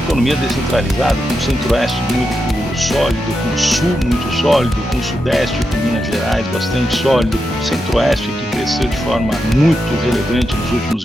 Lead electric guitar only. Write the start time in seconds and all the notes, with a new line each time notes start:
2.14 F#5
2.53 E5
2.72 E5
2.93 C#5
3.34 B4
3.74 B4
4.12 G#4
4.52 G#4
5.32 E5
5.73 D5
5.93 D5
6.12 C#5
6.53 B4
6.93 B4
7.33 A4
7.73 A4
8.53 F#5
8.91 E5
9.13 E5
9.32 C#5
9.72 B4
10.11 B4
10.50 G#4
10.89 G#4